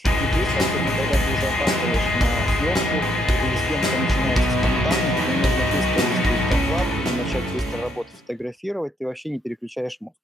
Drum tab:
HH |o-o-o-o-o-o-o-o-|o-o-o-o-o-o-o-o-|o-o-o-o-o-o-o-o-|o-o-o-o-o-o-o-o-|
SD |---oo-------o---|----o-------o---|----o-------o---|----o--o----o---|
BD |o-o-----o-----o-|o-o-----o-----o-|o-o-----o-----o-|o-o---o-o-----o-|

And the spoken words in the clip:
и быстро, особенно когда ты уже опаздываешь на съемку, или съемка начинается спонтанно, тебе нужно быстро выставить таймлапс или начать быстро работать, фотографировать, ты вообще не переключаешь мозг.